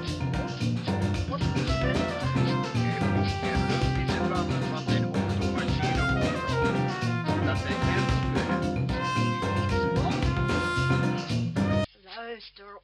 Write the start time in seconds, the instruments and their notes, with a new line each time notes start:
Already playing: trumpet F4
0.07 clean electric guitar D3, closed hi-hat, shekere
0.20 fingered electric bass C3, clean electric guitar D4 F4 A#4, high conga, claves
0.33 clean electric guitar C3 G3 D4 F4 A#4, kick, closed hi-hat, shekere
0.47 shekere
0.60 fingered electric bass A#2, clean electric guitar D3, closed hi-hat, high conga, claves, shekere
0.76 snare
0.87 fingered electric bass G2, clean electric guitar G3 D4 F4 A#4, closed hi-hat, high conga, shekere
1.01 clean electric guitar F3 D4 F4 A#4, snare, closed hi-hat, low conga, shekere
1.14 kick, closed hi-hat, claves, shekere
1.28 clean electric guitar E3, high conga
1.40 fingered electric bass C3, clean electric guitar G3 D4 A#4, kick, snare, closed hi-hat, shekere
1.55 fingered electric bass C3, clean electric guitar D3, snare, claves, shekere
1.67 fingered electric bass C3, trumpet E5, kick, closed hi-hat, low conga, shekere
1.80 clean electric guitar E3, reed electric piano G3 C4 F4, kick
1.85 trumpet D5
1.94 clean electric guitar D3 G3 D4 F4 A#4, trumpet E5, snare, closed hi-hat, high conga, claves, shekere
2.08 trumpet D5, snare, closed hi-hat, shekere
2.20 clean electric guitar C3, trumpet C5, closed hi-hat, shekere
2.33 fingered electric bass C3, reed electric piano G3 C4 F4, clean electric guitar D4 F4 A#4, trumpet A4, snare, high conga, low conga, claves
2.47 clean electric guitar D3 G3 F4 A#4, trumpet C5, closed hi-hat, shekere
2.63 trumpet A4, snare, shekere
2.74 fingered electric bass A#2, clean electric guitar E3, trumpet G4, closed hi-hat, high conga, claves, shekere
2.90 snare
3.00 fingered electric bass G2, clean electric guitar D3 G3 F4 A#4, reed electric piano G3 C4 F4, trumpet G4, muted clean electric guitar stroke, snare, closed hi-hat, high conga, shekere
3.15 clean electric guitar D3, low conga, shekere
3.28 closed hi-hat, claves, shekere
3.43 clean electric guitar G3, snare, high conga
3.53 fingered electric bass C3, reed electric piano G3 C4 D4, clean electric guitar G3 D4 F4 A#4, kick, closed hi-hat, shekere
3.69 fingered electric bass C3, clean electric guitar F3, snare, claves, shekere
3.81 fingered electric bass C3, kick, closed hi-hat, low conga, shekere
3.95 clean electric guitar F3, kick
4.08 clean electric guitar E3 G3 D4 F4 A#4, snare, closed hi-hat, high conga, claves, shekere
4.20 reed electric piano G3 C4 F4, snare, shekere
4.35 clean electric guitar D3, closed hi-hat, shekere
4.49 fingered electric bass C3, clean electric guitar D4 F4 A#4, snare, high conga, claves
4.61 clean electric guitar C3 G3 F4 A#4, snare, closed hi-hat, shekere
4.76 shekere
4.86 fingered electric bass A#2, clean electric guitar D3, reed electric piano G3 C4 F4, closed hi-hat, high conga, claves, shekere
5.14 fingered electric bass G2, clean electric guitar G3 D4 F4 A#4, snare, closed hi-hat, high conga, shekere
5.28 clean electric guitar F3, snare, closed hi-hat, low conga, shekere
5.40 reed electric piano G3 C4 F4, closed hi-hat, claves, shekere
5.55 clean electric guitar E3, snare, high conga
5.68 fingered electric bass C3, clean electric guitar G3 D4 A#4, muted clean electric guitar stroke, kick, closed hi-hat, shekere
5.79 fingered electric bass C3, clean electric guitar D3, trumpet G5, high conga, claves, shekere
5.83 snare
5.95 fingered electric bass C3, trumpet F5, kick, snare, closed hi-hat, low conga, shekere
6.07 clean electric guitar E3, reed electric piano G3 C4 F4, kick
6.16 trumpet D#5
6.21 clean electric guitar D3 G3 D4 F4, muted clean electric guitar stroke, snare, closed hi-hat, high conga, claves, shekere
6.35 trumpet C5, closed hi-hat, shekere
6.47 clean electric guitar C3, closed hi-hat, shekere
6.53 trumpet A#4
6.61 fingered electric bass C3, reed electric piano G3 C4 F4, clean electric guitar D4 F4 A#4, snare, high conga, low conga, claves
6.70 clean electric guitar G3 D4, trumpet G4
6.75 clean electric guitar D3 F4 A#4, closed hi-hat, shekere
6.88 trumpet F#4, snare, shekere
7.01 fingered electric bass A#2, clean electric guitar E3, closed hi-hat, claves, shekere
7.07 trumpet F4
7.24 clean electric guitar G3, reed electric piano G3, trumpet D#4
7.28 fingered electric bass G2, clean electric guitar D3 D4 F4 A#4, reed electric piano C4 F4, snare, closed hi-hat, high conga, shekere
7.41 clean electric guitar D3 D4 F4 A#4, trumpet C4, low conga, shekere
7.55 closed hi-hat, claves, shekere
7.59 trumpet C4
7.69 clean electric guitar G3, snare, high conga
7.81 fingered electric bass C3, clean electric guitar G3 D4 F4 A#4, reed electric piano G3 C4 F4, kick, closed hi-hat, shekere
7.96 fingered electric bass C3, clean electric guitar F3, snare, claves, shekere
8.09 fingered electric bass C3, kick, snare, closed hi-hat, low conga, shekere
8.22 clean electric guitar F3, kick, snare
8.35 clean electric guitar E3 G3 D4 F4 A#4, snare, closed hi-hat, high conga, claves, shekere
8.49 reed electric piano G3 C4 F4, snare, shekere
8.62 clean electric guitar D3, closed hi-hat, shekere
8.76 fingered electric bass C3, high conga, low conga, claves
8.89 clean electric guitar C3 G3 D4 F4 A#4, kick, closed hi-hat, shekere
8.93 trumpet C5
9.04 shekere
9.15 fingered electric bass A#2, clean electric guitar D3, reed electric piano G3 C4 F4, closed hi-hat, claves, shekere
9.42 fingered electric bass G2, clean electric guitar G3 D4 F4 A#4, trumpet C5, closed hi-hat, high conga, shekere
9.56 clean electric guitar F3, closed hi-hat, low conga, shekere
9.69 reed electric piano G3 C4 F4, trumpet A#4, kick, closed hi-hat, claves, shekere
9.83 clean electric guitar E3, high conga
9.95 fingered electric bass C3, clean electric guitar G3 D4 F4 A#4, trumpet G4, kick, closed hi-hat, shekere
10.09 fingered electric bass C3, clean electric guitar D3, snare, claves, shekere
10.22 fingered electric bass C3, trumpet F4, kick, closed hi-hat, low conga, shekere
10.36 clean electric guitar E3, reed electric piano G3 C4 F4, kick
10.48 clean electric guitar D3 G3 D4 F4 A#4, snare, closed hi-hat, high conga, claves, shekere
10.63 closed hi-hat, shekere
10.76 clean electric guitar C3, closed hi-hat, shekere
10.89 fingered electric bass C3, reed electric piano G3 C4 F4, clean electric guitar D4 F4 A#4, snare, high conga, claves
11.02 clean electric guitar D3 G3 D4 F4 A#4, closed hi-hat, shekere
11.17 shekere
11.29 fingered electric bass A#2, clean electric guitar E3, closed hi-hat, high conga, claves, shekere
11.56 fingered electric bass G2, clean electric guitar D3 G3 D4 F4 A#4, reed electric piano G3 C4 D4, trumpet D#5, snare, closed hi-hat, high conga, shekere
11.69 clean electric guitar D3 D4 A#4, low conga, shekere